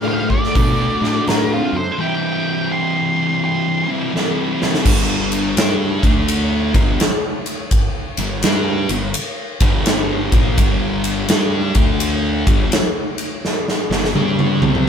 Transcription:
Already playing: fingered electric bass A2, distorted electric guitar D3 A3 D4 F#4
0.08 lead electric guitar C5 F5
0.30 lead electric guitar A4 D5, kick
0.44 snare
0.55 fingered electric bass B2, distorted electric guitar D3 A3 D4, kick, open hi-hat
0.59 distorted electric guitar F#4
1.01 fingered electric bass A2, distorted electric guitar A3 D4 F#4, snare
1.05 distorted electric guitar D3
1.27 fingered electric bass A2, lead electric guitar F#4 A#4, snare, open hi-hat
1.53 lead electric guitar C4 F4
1.73 fingered electric bass F#2, lead electric guitar C5
1.79 lead electric guitar A4
1.98 distorted electric guitar E3 G3 C4 E4, lead electric guitar G5
2.02 lead electric guitar E5
2.72 lead electric guitar G5 C6
3.44 lead electric guitar G5 C6
3.88 distorted electric guitar E3 G3 C4 E4
4.13 distorted electric guitar E3 G3 C4 E4, snare
4.62 snare
4.74 snare
4.85 fingered electric bass G1, distorted electric guitar G2 D3 G3, kick, crash
5.32 ride
5.57 fingered electric bass G2, distorted electric guitar G3 D4 G4, snare, ride
6.03 fingered electric bass D2, distorted electric guitar D3 A3 D4, kick, ride
6.28 ride
6.74 fingered electric bass G1, distorted electric guitar G2 D3 G3, kick, ride
7.00 snare, ride
7.46 ride
7.71 kick, ride
8.17 fingered electric bass G1, distorted electric guitar G2 D3, ride
8.43 fingered electric bass G2, distorted electric guitar G3 D4 G4, snare, ride
8.89 fingered electric bass G1, distorted electric guitar G2 D3, ride
9.14 ride
9.60 fingered electric bass G1, distorted electric guitar G2 D3 G3, kick, ride
9.86 snare, ride
10.32 fingered electric bass A#1, distorted electric guitar A#2 F3 A#3, kick, ride
10.58 fingered electric bass G1, distorted electric guitar G2 D3 G3, kick, ride
11.04 ride
11.29 fingered electric bass G2, distorted electric guitar G3 D4 G4, snare, ride
11.75 fingered electric bass D2, distorted electric guitar D3 A3 D4, kick, ride
12.00 ride
12.47 fingered electric bass G1, distorted electric guitar G2 D3 G3, kick, ride
12.72 snare, ride
13.18 ride
13.45 snare
13.68 snare
13.90 fingered electric bass G1, distorted electric guitar G2 D3, snare
14.04 snare
14.15 fingered electric bass G2, distorted electric guitar G3 D4 G4, high tom
14.39 high tom
14.62 fingered electric bass C2, distorted electric guitar C3 G3 C4, high tom
14.75 mid tom

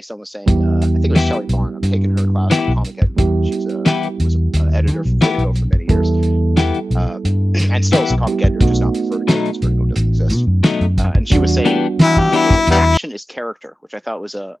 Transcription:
0.46 fingered electric bass E2, reed electric piano G3 B3 E4 G4, kick, closed hi-hat
0.82 closed hi-hat
1.15 clean electric guitar E3 B3 E4 G4, snare, closed hi-hat
1.33 closed hi-hat
1.49 fingered electric bass B1, closed hi-hat
1.83 fingered electric bass G2, closed hi-hat
2.17 closed hi-hat
2.50 clean electric guitar E3 B3 E4 G4, snare, closed hi-hat
2.68 fingered electric bass B1
2.85 closed hi-hat
3.02 muted fingered electric bass stroke, kick
3.16 fingered electric bass E2, reed electric piano G3 B3 E4 G4, kick, closed hi-hat
3.52 closed hi-hat
3.69 closed hi-hat
3.85 clean electric guitar E3 B3 E4 G4, snare, closed hi-hat
4.03 closed hi-hat
4.20 fingered electric bass E2, closed hi-hat
4.54 fingered electric bass D#2, closed hi-hat
4.87 fingered electric bass E3, closed hi-hat
5.05 fingered electric bass B1
5.21 clean electric guitar E3 B3 E4 G4, snare, closed hi-hat
5.38 fingered electric bass B1, closed hi-hat
5.56 closed hi-hat
5.73 muted fingered electric bass stroke, kick
5.88 fingered electric bass E2, reed electric piano G3 B3 E4 A4, kick, closed hi-hat
6.23 closed hi-hat
6.57 clean electric guitar E3 B3 E4 G4, snare, closed hi-hat
6.74 closed hi-hat
6.91 fingered electric bass B1, closed hi-hat
7.25 fingered electric bass G2, closed hi-hat
7.59 snare, closed hi-hat
7.92 clean electric guitar E3 B3 E4 G4, snare, closed hi-hat
8.10 fingered electric bass B1
8.26 reed electric piano G3 B3 E4 G4, closed hi-hat
8.44 muted fingered electric bass stroke, kick
8.59 fingered electric bass B1, reed electric piano A3 B3 D#4 F#4, kick, closed hi-hat
8.95 closed hi-hat
9.12 closed hi-hat
9.28 clean electric guitar B2 F#3 A3 D#4, snare, closed hi-hat
9.46 closed hi-hat
9.62 fingered electric bass B1, closed hi-hat
9.96 fingered electric bass A1, closed hi-hat
10.30 fingered electric bass B2, closed hi-hat
10.47 fingered electric bass F#2
10.63 clean electric guitar B2 F#3 A3 D#4, muted fingered electric bass stroke, snare, closed hi-hat
10.81 fingered electric bass F#2, closed hi-hat
10.98 kick, closed hi-hat
11.15 kick
11.30 fingered electric bass E2, reed electric piano G3 B3 D4 F#4, kick, closed hi-hat
11.49 closed hi-hat
11.65 clean electric guitar E3 B3 D4 G4, closed hi-hat
11.99 fingered electric bass E3, harmonica E4, snare, closed hi-hat
12.17 harmonica G4, kick
12.32 clean electric guitar E3 B3 D4 G4, closed hi-hat
12.37 harmonica E4
12.50 kick
12.67 fingered electric bass E2, harmonica G3 B3 E4, closed hi-hat

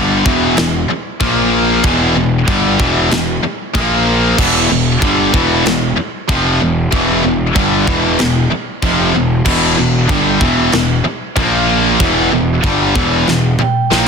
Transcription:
Already playing: picked electric bass G1, distorted electric guitar G2 D3 G3
0.25 picked electric bass E1, distorted electric guitar E2 B2 E3, kick
0.56 picked electric bass E1, distorted electric guitar E2 B2, snare, china
0.88 muted picked electric bass stroke, muted distorted electric guitar stroke
1.20 picked electric bass A#1, distorted electric guitar A#2 F3 A#3, kick, china
1.83 picked electric bass E1, distorted electric guitar E2 B2 E3, kick, china
2.16 picked electric bass E1, distorted electric guitar E2 B2
2.47 picked electric bass G1, distorted electric guitar G2 D3 G3, kick, china
2.79 picked electric bass E1, distorted electric guitar E2 B2 E3, kick
3.10 picked electric bass E1, distorted electric guitar E2 B2, snare, china
3.43 muted picked electric bass stroke, muted distorted electric guitar stroke
3.74 picked electric bass A#1, distorted electric guitar A#2 F3 A#3, kick, china
4.38 picked electric bass E1, distorted electric guitar E2 B2 E3, kick, china, crash
4.70 picked electric bass E1, distorted electric guitar E2 B2
5.02 picked electric bass G1, distorted electric guitar G2 D3 G3, kick, china
5.34 picked electric bass E1, distorted electric guitar E2 B2 E3, kick
5.66 picked electric bass E1, distorted electric guitar E2 B2, snare, china
5.97 muted distorted electric guitar stroke, muted picked electric bass stroke
6.29 picked electric bass F1, distorted electric guitar F2 C3 F3, kick, china
6.61 picked electric bass E1, distorted electric guitar E2 B2
6.92 picked electric bass E1, distorted electric guitar E2 B2 E3, kick, china
7.24 picked electric bass E1, distorted electric guitar E2 B2
7.56 picked electric bass G1, distorted electric guitar G2 D3 G3, kick, china
7.87 picked electric bass E1, distorted electric guitar E2 B2 E3, kick
8.19 picked electric bass E1, distorted electric guitar E2 B2, snare, china
8.51 muted distorted electric guitar stroke, muted picked electric bass stroke
8.82 picked electric bass F1, distorted electric guitar F2 C3 F3, kick, china
9.15 picked electric bass E1, distorted electric guitar E2 B2
9.46 picked electric bass E1, distorted electric guitar E2 B2 E3, kick, crash, china
9.78 picked electric bass E1, distorted electric guitar E2 B2
10.09 picked electric bass G1, distorted electric guitar G2 D3 G3, kick, china
10.41 picked electric bass E1, distorted electric guitar E2 B2 E3, kick
10.72 picked electric bass E1, distorted electric guitar E2 B2, snare, china
11.04 muted distorted electric guitar stroke, muted picked electric bass stroke
11.36 picked electric bass A#1, distorted electric guitar A#2 F3 A#3, kick, china
12.00 picked electric bass E1, distorted electric guitar E2 B2 E3, kick, china
12.32 picked electric bass E1, distorted electric guitar E2 B2
12.63 picked electric bass G1, distorted electric guitar G2 D3 G3, kick, china
12.95 picked electric bass E1, distorted electric guitar E2 B2 E3, kick
13.28 picked electric bass E1, distorted electric guitar E2 B2, snare
13.59 vibraphone G5, muted picked electric bass stroke, muted distorted electric guitar stroke, mid tom
13.91 picked electric bass A#1, distorted electric guitar A#2 F3 A#3, snare

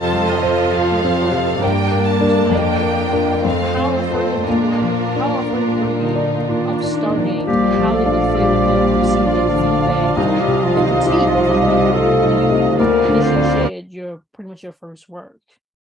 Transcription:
Already playing: cello section F2, grand piano F2 C3 C4 F4, viola section F3 F4, violin section A4 C5 A5
0.14 grand piano A4
0.27 violin section D#5
0.43 grand piano C5
0.72 grand piano F4, violin section F5
1.04 grand piano C4
1.31 grand piano C3
1.61 grand piano G2, cello section G2, viola section A#3 D4, violin section A#4 G5
1.91 grand piano A#3
2.06 violin section A5
2.21 grand piano D4 A#4
2.50 grand piano F2, cello section F2, violin section F4 G5
2.81 grand piano A#3
3.12 grand piano D4 A#4
3.43 grand piano F2, viola section A3 C4, violin section C5 F5
3.77 grand piano C4
3.95 violin section C5
4.11 grand piano F4 A4
4.45 cello section A#2, grand piano A#2, viola section A#3 D4, violin section A#4
4.82 grand piano F3
5.16 grand piano D4
5.48 viola section D4, grand piano F4
5.82 grand piano A#4
5.98 french horn section D3, clarinet D4, viola section D#4
6.16 grand piano D5
6.48 french horn section D#3, viola section D4, clarinet D#4, grand piano F4
6.83 grand piano D4
7.17 grand piano F3
7.47 double bass section A#1, grand piano A#2, cello section A#2, bassoon F3, french horn section G3, viola section F4, clarinet G4, oboe D5, violin section D5 F5, flute F5
7.78 grand piano F3
7.92 french horn section A3, clarinet A4
8.06 grand piano D4
8.35 french horn section G3, grand piano F4, clarinet G4
8.65 grand piano D5
8.95 grand piano F4
9.26 bassoon F3, french horn section F3, grand piano D4, clarinet F4, oboe D5, flute F5
9.49 french horn section D3, clarinet D4
9.56 grand piano F3
9.87 grand piano D4
10.15 double bass section C2, grand piano C2, cello section C3, french horn section D#3, bassoon F3, clarinet D#4, violin section D#5, oboe D#5, flute F5
10.39 french horn section G3, clarinet G4
10.47 grand piano C3
10.62 french horn section F3, clarinet F4
10.76 grand piano D#4
10.83 french horn section D#3, clarinet D#4
11.06 french horn section G3, grand piano F4, clarinet G4
11.28 french horn section F3, clarinet F4
11.35 grand piano C5
11.49 french horn section G3, clarinet G4
11.63 grand piano D#5
11.92 bassoon F3, french horn section A3, grand piano F4, clarinet A4, oboe D#5, flute F5
12.22 grand piano D#4
12.50 grand piano C3
12.78 double bass section D2, grand piano D2, cello section D3, bassoon F3, french horn section A#3, viola section F4, clarinet A#4, violin section D5 F5, oboe D5, flute F5
13.09 grand piano D3
13.21 french horn section C4, clarinet C5
13.36 grand piano D4
13.62 bassoon F3, french horn section A#3, clarinet A#4, oboe D5
13.67 grand piano F4, flute F5

